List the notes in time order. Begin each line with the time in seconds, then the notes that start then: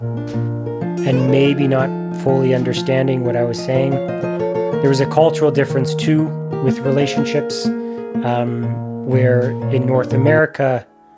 Already playing: A#2 G#4 A#4
0.17 D4
0.33 A#2
0.66 A#4
0.81 F3 D4
0.97 F4
1.12 D#4 A4 C#5
1.28 F3 A4 C#5
1.45 F4 G#4
1.60 D#4 F4 G#4
1.79 F3 A4
2.11 D#4
2.28 F3
2.61 D#4
2.76 F3 F4
3.25 F3
3.58 D#5
3.75 F3 C#5 F5
3.91 C#5 F5
4.08 F4 C5 D#5
4.22 F3 C5 D#5
4.39 A4 C#5
4.54 F4 A4 C#5
4.71 D#3 A#3 A#4
5.05 A#3
5.21 D#3
5.54 A#3
5.70 D#3
6.01 A#3
6.18 D#3
6.51 G4 A#4
6.67 A#3 A#4
6.85 C5
7.00 G#4 F5
7.16 A#3 A#4
7.50 G#4
7.64 A#3
7.97 G#4
8.14 A#3
8.47 G#4
8.63 A#2
9.12 A#2
9.45 A#4
9.61 A#2 C#5
9.94 D4
10.10 A#2 A#4
10.27 F4